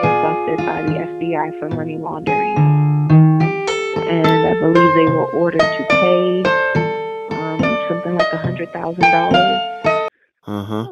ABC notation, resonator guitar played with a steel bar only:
X:1
M:4/4
L:1/8
Q:"Swing" 1/4=71
K:Fdor
V:1 name="Resonator guitar played with a steel bar"
d4- d z3 | z2 =A c2 e d c | z2 d e2 g f e |]